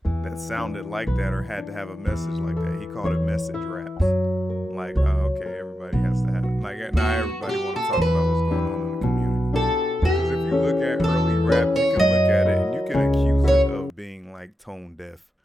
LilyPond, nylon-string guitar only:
\new Staff \with { instrumentName = "Nylon-string guitar" } { \time 2/4 \key e \minor \tempo 4 = 61 e8 d'8 b'8 d'8 | e8 <e' a'>8 cis''8 <e' e''>8 | fis8 ais'8 cis''8 ais'8 | b8 fis'8 b8 fis'8 |
e8 <d' e' g'>8 b,8 <d' e' g'>8 | e8 <cis' g' a'>8 e8 <cis' g' a'>8 | fis8 <e' fis' ais'>8 cis8 <e' fis' ais'>8 | }